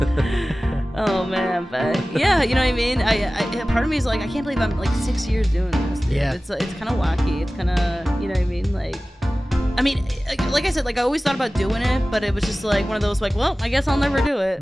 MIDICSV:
0, 0, Header, 1, 6, 480
1, 0, Start_track
1, 0, Tempo, 582524
1, 161, Time_signature, 4, 2, 24, 8
1, 11759, End_track
2, 0, Start_track
2, 0, Title_t, "Steel pan"
2, 0, Program_c, 0, 114
2, 11681, Note_on_c, 0, 70, 101
2, 11759, Note_off_c, 0, 70, 0
2, 11759, End_track
3, 0, Start_track
3, 0, Title_t, "Synth stab"
3, 0, Program_c, 1, 62
3, 0, Note_on_c, 1, 60, 78
3, 0, Note_on_c, 1, 62, 71
3, 0, Note_on_c, 1, 65, 84
3, 140, Note_off_c, 1, 60, 0
3, 142, Note_off_c, 1, 62, 0
3, 143, Note_off_c, 1, 65, 0
3, 158, Note_on_c, 1, 58, 93
3, 161, Note_on_c, 1, 65, 83
3, 163, Note_on_c, 1, 67, 100
3, 491, Note_off_c, 1, 58, 0
3, 492, Note_off_c, 1, 65, 0
3, 493, Note_off_c, 1, 67, 0
3, 517, Note_on_c, 1, 58, 72
3, 520, Note_on_c, 1, 65, 68
3, 522, Note_on_c, 1, 67, 84
3, 850, Note_off_c, 1, 58, 0
3, 851, Note_off_c, 1, 65, 0
3, 853, Note_off_c, 1, 67, 0
3, 877, Note_on_c, 1, 58, 80
3, 880, Note_on_c, 1, 65, 70
3, 883, Note_on_c, 1, 67, 87
3, 1100, Note_off_c, 1, 58, 0
3, 1101, Note_off_c, 1, 65, 0
3, 1102, Note_off_c, 1, 67, 0
3, 1118, Note_on_c, 1, 58, 99
3, 1120, Note_on_c, 1, 65, 90
3, 1123, Note_on_c, 1, 67, 106
3, 1241, Note_off_c, 1, 58, 0
3, 1242, Note_off_c, 1, 65, 0
3, 1244, Note_off_c, 1, 67, 0
3, 1478, Note_on_c, 1, 58, 80
3, 1480, Note_on_c, 1, 65, 72
3, 1483, Note_on_c, 1, 67, 85
3, 1810, Note_off_c, 1, 58, 0
3, 1812, Note_off_c, 1, 65, 0
3, 1813, Note_off_c, 1, 67, 0
3, 1838, Note_on_c, 1, 58, 79
3, 1840, Note_on_c, 1, 65, 69
3, 1843, Note_on_c, 1, 67, 84
3, 2060, Note_off_c, 1, 58, 0
3, 2061, Note_off_c, 1, 65, 0
3, 2062, Note_off_c, 1, 67, 0
3, 2078, Note_on_c, 1, 58, 89
3, 2080, Note_on_c, 1, 63, 85
3, 2083, Note_on_c, 1, 65, 107
3, 2410, Note_off_c, 1, 58, 0
3, 2412, Note_off_c, 1, 63, 0
3, 2413, Note_off_c, 1, 65, 0
3, 2438, Note_on_c, 1, 58, 79
3, 2441, Note_on_c, 1, 63, 68
3, 2443, Note_on_c, 1, 65, 83
3, 2771, Note_off_c, 1, 58, 0
3, 2772, Note_off_c, 1, 63, 0
3, 2773, Note_off_c, 1, 65, 0
3, 2798, Note_on_c, 1, 58, 79
3, 2801, Note_on_c, 1, 63, 75
3, 2803, Note_on_c, 1, 65, 88
3, 3020, Note_off_c, 1, 58, 0
3, 3022, Note_off_c, 1, 63, 0
3, 3023, Note_off_c, 1, 65, 0
3, 3039, Note_on_c, 1, 58, 97
3, 3041, Note_on_c, 1, 63, 90
3, 3044, Note_on_c, 1, 65, 109
3, 3162, Note_off_c, 1, 58, 0
3, 3163, Note_off_c, 1, 63, 0
3, 3164, Note_off_c, 1, 65, 0
3, 3399, Note_on_c, 1, 58, 81
3, 3401, Note_on_c, 1, 63, 73
3, 3403, Note_on_c, 1, 65, 89
3, 3731, Note_off_c, 1, 58, 0
3, 3732, Note_off_c, 1, 63, 0
3, 3733, Note_off_c, 1, 65, 0
3, 3759, Note_on_c, 1, 58, 76
3, 3762, Note_on_c, 1, 63, 73
3, 3764, Note_on_c, 1, 65, 86
3, 3981, Note_off_c, 1, 58, 0
3, 3982, Note_off_c, 1, 63, 0
3, 3983, Note_off_c, 1, 65, 0
3, 3999, Note_on_c, 1, 58, 92
3, 4001, Note_on_c, 1, 60, 86
3, 4003, Note_on_c, 1, 62, 106
3, 4441, Note_off_c, 1, 58, 0
3, 4442, Note_off_c, 1, 60, 0
3, 4444, Note_off_c, 1, 62, 0
3, 4718, Note_on_c, 1, 58, 81
3, 4720, Note_on_c, 1, 60, 73
3, 4723, Note_on_c, 1, 62, 90
3, 4841, Note_off_c, 1, 58, 0
3, 4842, Note_off_c, 1, 60, 0
3, 4844, Note_off_c, 1, 62, 0
3, 5678, Note_on_c, 1, 58, 79
3, 5680, Note_on_c, 1, 60, 72
3, 5683, Note_on_c, 1, 62, 88
3, 5801, Note_off_c, 1, 58, 0
3, 5802, Note_off_c, 1, 60, 0
3, 5804, Note_off_c, 1, 62, 0
3, 5917, Note_on_c, 1, 58, 96
3, 5919, Note_on_c, 1, 60, 87
3, 5922, Note_on_c, 1, 62, 103
3, 6361, Note_off_c, 1, 58, 0
3, 6362, Note_off_c, 1, 60, 0
3, 6363, Note_off_c, 1, 62, 0
3, 6637, Note_on_c, 1, 58, 77
3, 6640, Note_on_c, 1, 60, 71
3, 6642, Note_on_c, 1, 62, 91
3, 6761, Note_off_c, 1, 58, 0
3, 6762, Note_off_c, 1, 60, 0
3, 6763, Note_off_c, 1, 62, 0
3, 7597, Note_on_c, 1, 58, 82
3, 7600, Note_on_c, 1, 60, 72
3, 7602, Note_on_c, 1, 62, 82
3, 7721, Note_off_c, 1, 58, 0
3, 7722, Note_off_c, 1, 60, 0
3, 7723, Note_off_c, 1, 62, 0
3, 7837, Note_on_c, 1, 57, 93
3, 7840, Note_on_c, 1, 60, 89
3, 7843, Note_on_c, 1, 65, 102
3, 8280, Note_off_c, 1, 57, 0
3, 8282, Note_off_c, 1, 60, 0
3, 8283, Note_off_c, 1, 65, 0
3, 8558, Note_on_c, 1, 57, 82
3, 8560, Note_on_c, 1, 60, 76
3, 8563, Note_on_c, 1, 65, 91
3, 8681, Note_off_c, 1, 57, 0
3, 8682, Note_off_c, 1, 60, 0
3, 8684, Note_off_c, 1, 65, 0
3, 9518, Note_on_c, 1, 57, 79
3, 9520, Note_on_c, 1, 60, 73
3, 9522, Note_on_c, 1, 65, 86
3, 9641, Note_off_c, 1, 57, 0
3, 9642, Note_off_c, 1, 60, 0
3, 9644, Note_off_c, 1, 65, 0
3, 9757, Note_on_c, 1, 57, 95
3, 9759, Note_on_c, 1, 60, 88
3, 9762, Note_on_c, 1, 65, 107
3, 10201, Note_off_c, 1, 57, 0
3, 10202, Note_off_c, 1, 60, 0
3, 10203, Note_off_c, 1, 65, 0
3, 10478, Note_on_c, 1, 57, 81
3, 10480, Note_on_c, 1, 60, 76
3, 10483, Note_on_c, 1, 65, 93
3, 10601, Note_off_c, 1, 57, 0
3, 10602, Note_off_c, 1, 60, 0
3, 10603, Note_off_c, 1, 65, 0
3, 11437, Note_on_c, 1, 57, 79
3, 11440, Note_on_c, 1, 60, 73
3, 11442, Note_on_c, 1, 65, 84
3, 11561, Note_off_c, 1, 57, 0
3, 11562, Note_off_c, 1, 60, 0
3, 11563, Note_off_c, 1, 65, 0
3, 11677, Note_on_c, 1, 58, 93
3, 11680, Note_on_c, 1, 62, 86
3, 11682, Note_on_c, 1, 65, 110
3, 11759, Note_off_c, 1, 58, 0
3, 11759, Note_off_c, 1, 62, 0
3, 11759, Note_off_c, 1, 65, 0
3, 11759, End_track
4, 0, Start_track
4, 0, Title_t, "String section"
4, 0, Program_c, 2, 48
4, 11681, Note_on_c, 2, 53, 74
4, 11681, Note_on_c, 2, 58, 67
4, 11681, Note_on_c, 2, 62, 84
4, 11759, Note_off_c, 2, 53, 0
4, 11759, Note_off_c, 2, 58, 0
4, 11759, Note_off_c, 2, 62, 0
4, 11759, End_track
5, 0, Start_track
5, 0, Title_t, "Sub bass"
5, 0, Program_c, 3, 38
5, 0, Note_on_c, 3, 36, 91
5, 108, Note_off_c, 3, 36, 0
5, 161, Note_on_c, 3, 31, 102
5, 440, Note_off_c, 3, 31, 0
5, 520, Note_on_c, 3, 31, 93
5, 799, Note_off_c, 3, 31, 0
5, 2081, Note_on_c, 3, 29, 106
5, 2360, Note_off_c, 3, 29, 0
5, 2439, Note_on_c, 3, 29, 102
5, 2719, Note_off_c, 3, 29, 0
5, 3761, Note_on_c, 3, 29, 92
5, 3947, Note_off_c, 3, 29, 0
5, 4001, Note_on_c, 3, 34, 101
5, 4280, Note_off_c, 3, 34, 0
5, 4360, Note_on_c, 3, 33, 91
5, 4639, Note_off_c, 3, 33, 0
5, 4720, Note_on_c, 3, 34, 96
5, 4906, Note_off_c, 3, 34, 0
5, 4960, Note_on_c, 3, 34, 114
5, 5146, Note_off_c, 3, 34, 0
5, 5682, Note_on_c, 3, 36, 93
5, 5867, Note_off_c, 3, 36, 0
5, 5921, Note_on_c, 3, 34, 104
5, 6107, Note_off_c, 3, 34, 0
5, 6279, Note_on_c, 3, 33, 83
5, 6466, Note_off_c, 3, 33, 0
5, 6641, Note_on_c, 3, 34, 96
5, 6734, Note_off_c, 3, 34, 0
5, 6880, Note_on_c, 3, 34, 100
5, 7066, Note_off_c, 3, 34, 0
5, 7841, Note_on_c, 3, 29, 107
5, 8120, Note_off_c, 3, 29, 0
5, 8199, Note_on_c, 3, 29, 92
5, 8479, Note_off_c, 3, 29, 0
5, 8560, Note_on_c, 3, 31, 101
5, 8746, Note_off_c, 3, 31, 0
5, 8801, Note_on_c, 3, 29, 101
5, 8986, Note_off_c, 3, 29, 0
5, 9522, Note_on_c, 3, 31, 92
5, 9761, Note_on_c, 3, 29, 108
5, 9773, Note_off_c, 3, 31, 0
5, 9947, Note_off_c, 3, 29, 0
5, 10119, Note_on_c, 3, 29, 86
5, 10306, Note_off_c, 3, 29, 0
5, 10480, Note_on_c, 3, 31, 97
5, 10573, Note_off_c, 3, 31, 0
5, 10719, Note_on_c, 3, 29, 106
5, 10906, Note_off_c, 3, 29, 0
5, 11681, Note_on_c, 3, 34, 113
5, 11759, Note_off_c, 3, 34, 0
5, 11759, End_track
6, 0, Start_track
6, 0, Title_t, "Drums"
6, 161, Note_on_c, 9, 36, 117
6, 244, Note_off_c, 9, 36, 0
6, 520, Note_on_c, 9, 36, 92
6, 602, Note_off_c, 9, 36, 0
6, 882, Note_on_c, 9, 38, 113
6, 964, Note_off_c, 9, 38, 0
6, 1602, Note_on_c, 9, 37, 85
6, 1602, Note_on_c, 9, 38, 105
6, 1684, Note_off_c, 9, 37, 0
6, 1684, Note_off_c, 9, 38, 0
6, 1842, Note_on_c, 9, 36, 96
6, 1925, Note_off_c, 9, 36, 0
6, 1961, Note_on_c, 9, 38, 70
6, 2044, Note_off_c, 9, 38, 0
6, 2081, Note_on_c, 9, 36, 115
6, 2164, Note_off_c, 9, 36, 0
6, 2440, Note_on_c, 9, 36, 94
6, 2522, Note_off_c, 9, 36, 0
6, 2562, Note_on_c, 9, 37, 66
6, 2562, Note_on_c, 9, 38, 119
6, 2644, Note_off_c, 9, 37, 0
6, 2644, Note_off_c, 9, 38, 0
6, 2802, Note_on_c, 9, 38, 113
6, 2884, Note_off_c, 9, 38, 0
6, 3040, Note_on_c, 9, 36, 101
6, 3122, Note_off_c, 9, 36, 0
6, 3282, Note_on_c, 9, 36, 95
6, 3364, Note_off_c, 9, 36, 0
6, 3521, Note_on_c, 9, 48, 55
6, 3604, Note_off_c, 9, 48, 0
6, 3761, Note_on_c, 9, 45, 88
6, 3843, Note_off_c, 9, 45, 0
6, 3881, Note_on_c, 9, 43, 87
6, 3964, Note_off_c, 9, 43, 0
6, 4001, Note_on_c, 9, 36, 116
6, 4001, Note_on_c, 9, 42, 90
6, 4001, Note_on_c, 9, 49, 89
6, 4083, Note_off_c, 9, 42, 0
6, 4083, Note_off_c, 9, 49, 0
6, 4084, Note_off_c, 9, 36, 0
6, 4241, Note_on_c, 9, 42, 51
6, 4324, Note_off_c, 9, 42, 0
6, 4360, Note_on_c, 9, 36, 91
6, 4442, Note_off_c, 9, 36, 0
6, 4482, Note_on_c, 9, 42, 83
6, 4564, Note_off_c, 9, 42, 0
6, 4722, Note_on_c, 9, 38, 122
6, 4723, Note_on_c, 9, 42, 52
6, 4804, Note_off_c, 9, 38, 0
6, 4805, Note_off_c, 9, 42, 0
6, 4960, Note_on_c, 9, 42, 79
6, 5043, Note_off_c, 9, 42, 0
6, 5203, Note_on_c, 9, 42, 52
6, 5285, Note_off_c, 9, 42, 0
6, 5440, Note_on_c, 9, 42, 82
6, 5441, Note_on_c, 9, 37, 88
6, 5441, Note_on_c, 9, 38, 111
6, 5522, Note_off_c, 9, 42, 0
6, 5524, Note_off_c, 9, 37, 0
6, 5524, Note_off_c, 9, 38, 0
6, 5681, Note_on_c, 9, 42, 48
6, 5682, Note_on_c, 9, 36, 92
6, 5763, Note_off_c, 9, 42, 0
6, 5765, Note_off_c, 9, 36, 0
6, 5801, Note_on_c, 9, 38, 70
6, 5883, Note_off_c, 9, 38, 0
6, 5920, Note_on_c, 9, 42, 86
6, 5921, Note_on_c, 9, 36, 117
6, 6002, Note_off_c, 9, 42, 0
6, 6003, Note_off_c, 9, 36, 0
6, 6161, Note_on_c, 9, 42, 52
6, 6243, Note_off_c, 9, 42, 0
6, 6279, Note_on_c, 9, 36, 89
6, 6362, Note_off_c, 9, 36, 0
6, 6401, Note_on_c, 9, 42, 83
6, 6402, Note_on_c, 9, 38, 114
6, 6483, Note_off_c, 9, 42, 0
6, 6484, Note_off_c, 9, 38, 0
6, 6643, Note_on_c, 9, 42, 52
6, 6725, Note_off_c, 9, 42, 0
6, 6880, Note_on_c, 9, 36, 105
6, 6880, Note_on_c, 9, 42, 75
6, 6962, Note_off_c, 9, 36, 0
6, 6963, Note_off_c, 9, 42, 0
6, 7122, Note_on_c, 9, 36, 94
6, 7122, Note_on_c, 9, 42, 54
6, 7204, Note_off_c, 9, 36, 0
6, 7205, Note_off_c, 9, 42, 0
6, 7360, Note_on_c, 9, 42, 82
6, 7362, Note_on_c, 9, 37, 85
6, 7443, Note_off_c, 9, 42, 0
6, 7444, Note_off_c, 9, 37, 0
6, 7601, Note_on_c, 9, 42, 49
6, 7602, Note_on_c, 9, 36, 97
6, 7683, Note_off_c, 9, 42, 0
6, 7685, Note_off_c, 9, 36, 0
6, 7841, Note_on_c, 9, 36, 115
6, 7841, Note_on_c, 9, 42, 91
6, 7923, Note_off_c, 9, 36, 0
6, 7923, Note_off_c, 9, 42, 0
6, 8081, Note_on_c, 9, 42, 52
6, 8163, Note_off_c, 9, 42, 0
6, 8199, Note_on_c, 9, 36, 94
6, 8282, Note_off_c, 9, 36, 0
6, 8321, Note_on_c, 9, 42, 81
6, 8403, Note_off_c, 9, 42, 0
6, 8562, Note_on_c, 9, 38, 121
6, 8562, Note_on_c, 9, 42, 51
6, 8644, Note_off_c, 9, 38, 0
6, 8645, Note_off_c, 9, 42, 0
6, 8800, Note_on_c, 9, 42, 74
6, 8882, Note_off_c, 9, 42, 0
6, 9042, Note_on_c, 9, 42, 54
6, 9124, Note_off_c, 9, 42, 0
6, 9280, Note_on_c, 9, 42, 82
6, 9281, Note_on_c, 9, 37, 88
6, 9281, Note_on_c, 9, 38, 102
6, 9362, Note_off_c, 9, 42, 0
6, 9364, Note_off_c, 9, 37, 0
6, 9364, Note_off_c, 9, 38, 0
6, 9521, Note_on_c, 9, 42, 51
6, 9522, Note_on_c, 9, 36, 97
6, 9603, Note_off_c, 9, 42, 0
6, 9604, Note_off_c, 9, 36, 0
6, 9641, Note_on_c, 9, 38, 73
6, 9723, Note_off_c, 9, 38, 0
6, 9760, Note_on_c, 9, 42, 90
6, 9761, Note_on_c, 9, 36, 114
6, 9843, Note_off_c, 9, 36, 0
6, 9843, Note_off_c, 9, 42, 0
6, 10001, Note_on_c, 9, 42, 53
6, 10083, Note_off_c, 9, 42, 0
6, 10119, Note_on_c, 9, 36, 93
6, 10202, Note_off_c, 9, 36, 0
6, 10241, Note_on_c, 9, 42, 82
6, 10242, Note_on_c, 9, 37, 69
6, 10242, Note_on_c, 9, 38, 121
6, 10323, Note_off_c, 9, 42, 0
6, 10324, Note_off_c, 9, 37, 0
6, 10324, Note_off_c, 9, 38, 0
6, 10482, Note_on_c, 9, 38, 116
6, 10482, Note_on_c, 9, 42, 53
6, 10564, Note_off_c, 9, 38, 0
6, 10565, Note_off_c, 9, 42, 0
6, 10719, Note_on_c, 9, 36, 107
6, 10720, Note_on_c, 9, 42, 77
6, 10802, Note_off_c, 9, 36, 0
6, 10802, Note_off_c, 9, 42, 0
6, 10961, Note_on_c, 9, 36, 96
6, 10962, Note_on_c, 9, 42, 53
6, 11044, Note_off_c, 9, 36, 0
6, 11045, Note_off_c, 9, 42, 0
6, 11200, Note_on_c, 9, 36, 57
6, 11200, Note_on_c, 9, 42, 85
6, 11283, Note_off_c, 9, 36, 0
6, 11283, Note_off_c, 9, 42, 0
6, 11321, Note_on_c, 9, 36, 60
6, 11403, Note_off_c, 9, 36, 0
6, 11441, Note_on_c, 9, 36, 93
6, 11442, Note_on_c, 9, 42, 52
6, 11523, Note_off_c, 9, 36, 0
6, 11524, Note_off_c, 9, 42, 0
6, 11561, Note_on_c, 9, 38, 89
6, 11643, Note_off_c, 9, 38, 0
6, 11681, Note_on_c, 9, 36, 117
6, 11681, Note_on_c, 9, 42, 91
6, 11681, Note_on_c, 9, 60, 88
6, 11759, Note_off_c, 9, 36, 0
6, 11759, Note_off_c, 9, 42, 0
6, 11759, Note_off_c, 9, 60, 0
6, 11759, End_track
0, 0, End_of_file